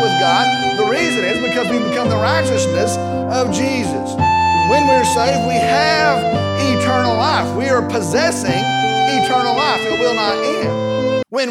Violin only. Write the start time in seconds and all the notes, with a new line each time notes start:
Already playing: G5
0.97 E5
1.70 D5
2.04 C5
4.20 A5
5.27 F5
5.99 F5
6.35 D5
8.49 G5
9.57 E5
10.30 D5
10.67 C5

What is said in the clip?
with God. The reason is because we become the righteousness of Jesus. When we're saved, we have eternal life. We are possessing eternal life. It will not end. When